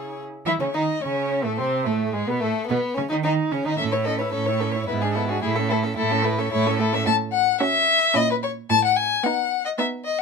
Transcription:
Already playing: cello C#3, viola E4, violin G#4 C#5
0.46 cello E3, viola E4, violin E4 E5
0.60 cello C#3, violin C#4 C#5, viola C#4
0.74 cello D#3, violin D#4 D#5, viola D#4
1.01 cello C#3, viola C#4, violin C#4 C#5
1.44 cello A2, violin A3 A4, viola A3
1.58 cello C3, viola C4, violin C4 C5
1.85 cello A2, violin A3 A4, viola A3
2.13 cello G#2, violin G#3 G#4, viola G#3
2.27 cello B2, violin B3 B4, viola B3
2.40 cello A2, violin A3 A4, viola A3
2.67 cello B2, violin B3 B4, viola B3
2.94 cello C#3, violin C#4 C#5, viola C#4
3.09 cello D#3, violin D#4 D#5, viola D#4
3.23 cello D#3, violin D#4 D#5, viola D#4
3.52 cello C#3, violin C#4 C#5, viola C#4
3.65 cello D#3, violin D#4 D#5, viola D#4
3.78 cello A2, viola C#4, violin A4 E5
3.92 viola E4, violin C#5
4.04 viola C#4, violin A4 D#5
4.19 viola E4, violin B4 C#5
4.32 cello A2, viola C#4, violin A4 C#5
4.46 viola E4, violin C#5
4.60 viola C#4, violin A4
4.72 violin C#5
4.76 viola E4
4.86 cello G#2, viola B3, violin E4 B4
5.02 viola D4, violin G#4
5.14 viola B3, violin E4 A4
5.28 viola D4, violin F#4 G#4
5.42 cello A2, viola A3, violin E4 G#4
5.56 viola C#4, violin A4
5.69 viola A3, violin E4 A4
5.83 viola C#4, violin A4
5.97 cello A2, viola A3, violin E4 A4
6.11 viola C#4, violin A4
6.25 viola A3, violin E4 B4
6.38 viola C#4, violin A4 C#5
6.51 cello A2, viola A3, violin E4 C#5
6.66 viola C#4, violin A4
6.78 viola A3, violin E4 A4
6.93 viola C#4, violin A4 E5
7.06 cello A2, violin A5
7.32 violin F#5
7.61 viola C#4, violin F#4 E5
8.14 cello A#2, viola C#4, violin E4 D#5
8.31 violin B4
8.43 violin C#5
8.70 cello A2, violin A5
8.85 violin F#5
8.97 violin G#5
9.23 viola B3, violin D#4 F#5
9.65 violin D#5
9.78 viola B3, violin D#4 E5
10.04 violin D#5

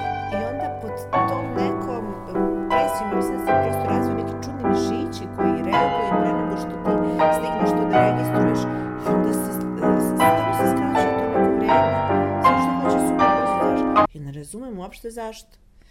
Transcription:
Already playing: grand piano G1 D2 D4 G4 B4, violin G5
0.04 grand piano F#5
0.32 grand piano D5
0.59 grand piano F#5
0.88 grand piano B4
1.13 grand piano A1 C#5 F#5 A5 C#6
1.55 grand piano G3 E4 F#4 B4
2.34 grand piano G3 E4 F#4 B4
2.70 grand piano B4 E5 G5 B5
3.11 grand piano G3 E4 F#4 B4
3.47 grand piano G1 G4 C5 E5 G5
3.87 grand piano G3 B3 E4 G4
4.64 grand piano G3 B3 E4 G4
5.38 grand piano G3 B3 E4 G4
5.73 grand piano C#2 B4 F5 G#5 B5
6.11 grand piano F3 A#3 D#4 G#4
6.85 grand piano F3 A#3 D#4 G#4
7.19 grand piano A#4 D#5 G5 A#5
7.59 grand piano F3 A#3 D#4 G#4
7.93 grand piano B1 F#4 B4 D#5 F#5
8.33 grand piano F#3 B3 D#4 G#4
9.05 grand piano F#3 B3 D#4 G#4
9.82 grand piano F#3 B3 D#4 G#4
10.20 grand piano A1 B4 E5 G5 B5
10.59 grand piano G3 C4 E4 G4
10.95 grand piano A4 D5 F#5 A5
11.34 grand piano G3 C4 E4 G4
11.69 grand piano G1 A#4 E5 G5 A#5
12.09 grand piano G3 D4 F4 G4
12.44 grand piano F2 C5 F5 G#5 C6
12.84 grand piano C4 D#4 F4 G#4
13.19 grand piano D5 G5 A#5 D6
13.59 grand piano C4 D#4 F4 G#4
13.96 grand piano D#2 D#5 G#5 C6 D#6

